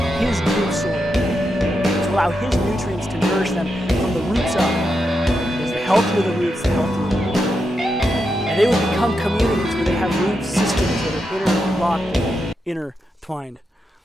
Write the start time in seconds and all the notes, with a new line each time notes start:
Already playing: E2 B2
0.03 G#4 C#5
0.24 E2 B2 G4 B4
0.45 A1 E2 C#3, snare, open hi-hat
0.50 G4 B4
0.71 D5
0.92 E2 C#3
1.14 B1 E2 B2, kick, open hi-hat
1.61 E2 B2, kick
1.83 G1 E2 B2, snare, open hi-hat
2.29 E2 B2
2.50 G#1 E2 B2, kick, open hi-hat
2.98 E2 B2
3.21 B1 E2 C#3, snare, open hi-hat
3.65 E2 C#3
3.87 D2 E2 B2, kick, open hi-hat
4.34 E2 B2 B4, muted fingered electric bass stroke, kick
4.38 E5
4.56 E2 B2, snare, open hi-hat
4.60 B4 E5
4.83 B4 D5
5.02 E2 B2
5.07 B4 D5
5.24 E2 B2, kick, open hi-hat
5.30 B4
5.71 E2 B2
5.86 snare
5.94 E2 G#2 C#3, snare, open hi-hat
6.41 E2 C#3, muted fingered electric bass stroke
6.64 E2 G2 B2, kick, open hi-hat
7.09 E2 B2, kick
7.32 E2 B2, snare, open hi-hat
7.78 E2 B2 G5
8.00 E2 G#2 B2 E5, kick, open hi-hat
8.26 G5
8.47 E2 B2 E5
8.70 E2 C#3 B4, snare, open hi-hat
8.95 G4
9.18 E2 C#3 B4
9.40 D2 E2 B2 G4, kick, open hi-hat
9.65 E4
9.85 E2 B2, kick
10.07 C#2 E2 B2, snare
10.54 E2 B2, snare
10.68 snare
10.76 A1 A2 E3, kick, open hi-hat, crash
11.23 A2 E3, muted fingered electric bass stroke
11.44 B1 A2 F#3, snare, open hi-hat
11.90 A2 F#3
12.14 A1 A2 E3, kick, open hi-hat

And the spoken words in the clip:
His good soil, to allow His nutrients to nourish them from the roots up. Because the healthier the roots, the healthier the plant. And they would become communities where they have root systems that are interlocked and intertwined.